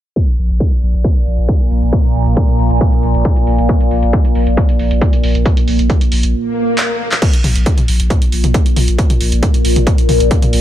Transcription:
0.16 A#2, kick, closed hi-hat
0.28 closed hi-hat
0.38 A#1, open hi-hat
0.50 A#1, closed hi-hat
0.60 kick, closed hi-hat
0.72 closed hi-hat
0.82 A#1, open hi-hat
0.94 A#1, closed hi-hat
1.04 kick, closed hi-hat
1.16 closed hi-hat
1.26 A#1, open hi-hat
1.38 A#1, closed hi-hat
1.48 kick, closed hi-hat
1.60 closed hi-hat
1.71 A#1, open hi-hat
1.82 A#1, closed hi-hat
1.93 kick, closed hi-hat
2.04 closed hi-hat
2.15 A#1, open hi-hat
2.26 A#1, closed hi-hat
2.37 kick, closed hi-hat
2.48 closed hi-hat
2.59 A#1, open hi-hat
2.70 A#1, closed hi-hat
2.81 kick, closed hi-hat
2.92 closed hi-hat
3.03 A#1, open hi-hat
3.14 A#1, closed hi-hat
3.25 kick, closed hi-hat
3.36 closed hi-hat
3.47 A#1, open hi-hat
3.58 A#1, closed hi-hat
3.69 kick, closed hi-hat
3.81 closed hi-hat
3.91 A#1, open hi-hat
4.03 A#1, closed hi-hat
4.13 kick, closed hi-hat
4.25 closed hi-hat
4.35 A#1, open hi-hat
4.47 A#1, closed hi-hat
4.57 kick, closed hi-hat
4.69 closed hi-hat
4.79 A#1, open hi-hat
4.91 A#1, closed hi-hat
5.01 kick, closed hi-hat
5.13 closed hi-hat
5.23 A#1, open hi-hat
5.35 A#1, closed hi-hat
5.46 kick, closed hi-hat
5.57 closed hi-hat
5.68 A#1, open hi-hat
5.79 A#1, closed hi-hat
5.90 kick, closed hi-hat
6.01 closed hi-hat
6.12 A#1, open hi-hat
6.23 A#1, closed hi-hat
6.34 swell
6.78 clap
7.11 clap
7.22 A#2, kick, closed hi-hat, crash
7.33 closed hi-hat
7.44 A#1, open hi-hat, mid tom
7.56 A#1, closed hi-hat
7.66 kick, closed hi-hat
7.78 closed hi-hat, mid tom
7.88 A#1, open hi-hat
8.00 A#1, closed hi-hat
8.10 kick, closed hi-hat, mid tom
8.22 closed hi-hat
8.32 A#1, open hi-hat
8.44 A#1, closed hi-hat, mid tom
8.54 kick, closed hi-hat
8.66 closed hi-hat
8.76 A#1, open hi-hat, mid tom
8.88 A#1, closed hi-hat
8.98 kick, closed hi-hat
9.10 closed hi-hat, mid tom
9.21 A#1, open hi-hat
9.32 A#1, closed hi-hat
9.43 kick, closed hi-hat, mid tom
9.54 closed hi-hat
9.65 A#1, open hi-hat
9.76 A#1, closed hi-hat, mid tom
9.87 kick, closed hi-hat
9.98 closed hi-hat
10.09 A#1, open hi-hat, mid tom
10.20 A#1, closed hi-hat
10.31 kick, closed hi-hat
10.42 closed hi-hat, mid tom
10.53 A#1, open hi-hat

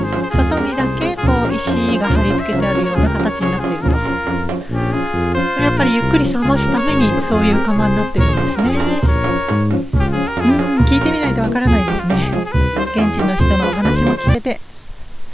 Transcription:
Already playing: G#1
0.02 G#4 C5
0.13 F3 C#4, davul high
0.22 G#4 C5
0.30 F4 G#4, davul low
0.36 F2 G#3 C4
0.46 davul high
0.52 G4 A#4
0.57 G#3 C4, davul high
0.69 C5, davul high
0.74 C2 G#4
0.79 G#3 C4, davul high
0.91 davul high
0.99 G#3 C4, davul high
1.14 F4, davul high
1.18 C#4 G#4
1.23 A#1 F3, davul low
1.27 G4 A#4
1.36 davul high
1.44 F3 C#4, davul high
1.50 A#4 C#5
1.58 davul high
1.65 F2 F3 C#4, davul high
1.70 C5
1.75 G#4
1.86 C#4, davul high
1.90 F3
1.94 G#4 C5
2.03 C#4 F4 A#4
2.09 A#1 F3, davul low
2.15 G#4 C5
2.22 davul high
2.28 F3 C#4, davul high
2.36 C5 E5
2.44 davul high
2.51 C2 F3 C#4, davul high
2.58 A#4 C#5
2.71 F3 C#4
2.75 davul high
2.82 A#4 C#5
2.94 C#2 F3 C#4 F4 G#4, davul low
3.06 G4 A#4, davul high
3.17 F3 C#4, davul high
3.26 A#4 C#5
3.33 davul high
3.40 C2 F3 C#4 G#4 C#5, davul high
3.59 F3 C#4 F4 G#4
3.64 davul high
3.81 A#1 F3 C#4 F4 A#4
3.86 F4 G#4, davul low
3.94 F4 A#4, davul high
4.05 F3 C#4, davul high
4.26 F2 F3 C#4, davul high
4.40 davul high
4.49 F3 C#4, davul high
4.61 davul high
4.70 A#1 C#4
4.75 G4
4.92 F3 C#4 F4 G#4
5.13 F2
5.34 F3 C#4 F4 C5
5.58 A#1
5.77 F3 C#4 F4 A#4
6.01 C2
6.22 F3 C#4
6.42 C#2 F4 G#4
6.55 G4 A#4
6.65 F3 C#4
6.77 A#4 C#5
6.88 G#1
6.98 G#4 C5
7.09 F3 C#4
7.22 G#4 C5
7.31 F2 F4 G#4
7.51 G#3 C4 G4 A#4
7.65 A#4
7.69 G#4 C#5
7.75 C2 C5
7.95 G#3 C4
8.16 A#1 A#4 C#5, davul low
8.29 G#4, davul high
8.34 C5, davul high
8.39 F3 C#4
8.49 G4, davul high
8.56 F4 A#4, davul high
8.63 F2 G#4
8.69 G4 G#4
8.75 A#4 C5
8.80 F3 G#4, davul high
8.86 C#4 C5
9.02 A#4, davul low
9.06 A#1 C#5
9.14 davul high
9.24 F3 C#4, davul high
9.37 davul high
9.48 G#2, davul high
9.69 F3 C#4, davul high
9.93 C#2 C#4, davul low
10.00 G4
10.05 F4, davul high
10.13 F3 C#4 G#4
10.28 G4 A#4, davul high
10.36 F2 F4, davul high
10.41 G#4
10.47 E4 G4
10.57 F3 C#4 F4 G#4, davul high
10.76 F4 A#4
10.80 A#1, davul low
10.92 davul high
11.00 F3 C#4, davul high
11.15 davul high
11.23 C2, davul high
11.35 davul high
11.43 E3 A#3, davul high
11.56 davul high
11.65 F2 G#4, davul low
11.87 F3 G#3 G4, davul high
12.00 F4, davul high
12.10 C2 G4, davul high
12.23 G#4
12.29 G#3 G4 G#4, davul high
12.33 F3
12.45 G#4
12.52 C2 B4, davul low
12.73 D#3 G3, davul high
12.78 C5
12.86 C5, davul high
12.97 E2 G#4, davul high
13.17 D#3 G3 G4, davul high
13.40 F2 C5, davul low
13.61 F3 G#3 B4, davul high
13.73 G#4, davul high
13.81 D2 B4, davul high
13.96 C5
14.03 F3 G#3, davul high
14.17 C5
14.24 C2 G4, davul low
14.29 D5

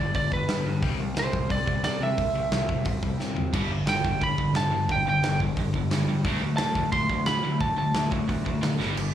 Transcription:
Already playing: D5
0.00 G1 G2 D3
0.14 G1 G2 D3 D5, kick, open hi-hat
0.31 G1 G2 D3 B4, kick
0.48 G2 D3, snare, open hi-hat
0.66 G2 D3
0.82 C2 C3 G3 C4, kick, open hi-hat
0.98 C2 C3 G3
1.15 C2 C3 G3, snare, open hi-hat
1.19 C5
1.32 C2 C3 G3, kick
1.49 C2 C3 G3 D5, kick, open hi-hat
1.66 C2 C3 G3, kick
1.83 C3 G3 D5, snare, open hi-hat
2.00 C3 G3 E5
2.18 C2 C3 G3, kick, open hi-hat
2.34 C2 C3 G3
2.52 C2 C3 G3, snare, open hi-hat
2.69 C2 C3 G3, kick
2.85 C2 C3 G3, kick, open hi-hat
3.03 C2 C3 G3, kick
3.18 C3 G3, snare
3.34 C3 G3, floor tom
3.53 G1 G2 D3 G3, kick, crash
3.69 G1 G2 D3
3.85 G1 G2 G5, snare, open hi-hat
3.89 D3
4.04 G1 G2 D3, kick
4.21 G1 G2 D3 B5, kick, open hi-hat
4.38 G1 G2 D3, kick
4.53 G2 D3 A5, snare, open hi-hat
4.70 G2 D3
4.89 G1 G2 D3 G5, kick, open hi-hat
5.05 G1 G2 D3
5.09 G5
5.21 G1 G2 D3, snare, open hi-hat
5.40 G1 G2 D3, kick
5.57 G1 G2 D3, kick, open hi-hat
5.73 G1 G2 D3, kick
5.91 G2 D3, snare, open hi-hat
6.07 G2 D3
6.24 D2 D3 F#3 A3 D4, kick, open hi-hat
6.41 D2 D3 F#3 A3
6.57 D2 D3 F#3 A3 A5, snare, open hi-hat
6.75 D2 D3 F#3 A3, kick
6.92 D2 D3 F#3 A3 C6, kick, open hi-hat
7.09 D2 D3 F#3 A3, kick
7.26 D3 F#3 A3 B5, snare, open hi-hat
7.43 D3 F#3 A3
7.60 D2 D3 F#3 A3 A5, kick, open hi-hat
7.77 D2 D3 F#3 A3 A5
7.94 D2 D3 F#3 A3, snare, open hi-hat
8.11 D2 D3 F#3 A3, kick
8.28 D2 D3 F#3 A3, kick, open hi-hat
8.45 D2 D3 F#3 A3, kick
8.62 D3 F#3 A3, snare, open hi-hat
8.79 G1 G2 D3 G3, snare
8.97 G1 G2 D3, crash

